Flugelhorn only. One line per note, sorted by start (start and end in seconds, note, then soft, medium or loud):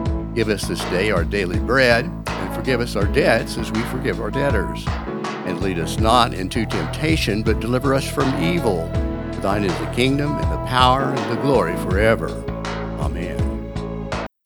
2.49 2.59 C#4 medium
2.66 2.78 C#4 medium
4.33 4.77 E4 medium
8.41 8.52 C#4 medium
8.58 8.71 C#4 medium
10.26 10.70 E4 loud
11.00 11.33 C#4 medium
11.37 11.91 E4 medium